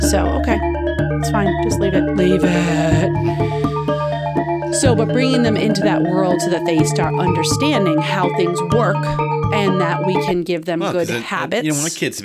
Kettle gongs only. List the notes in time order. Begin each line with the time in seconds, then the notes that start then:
Already playing: D2
0.02 D4
0.51 D#4
0.99 D3
1.48 D#4
1.95 D4
2.91 D3
3.40 D#4
3.89 D5
4.38 D#4
4.86 D#3
5.34 D#4
5.83 D#4
6.31 D#4
6.79 D3
7.28 D#4
7.75 D5
8.24 D#4
8.72 D3
9.21 D#4
9.68 D5
10.17 D#4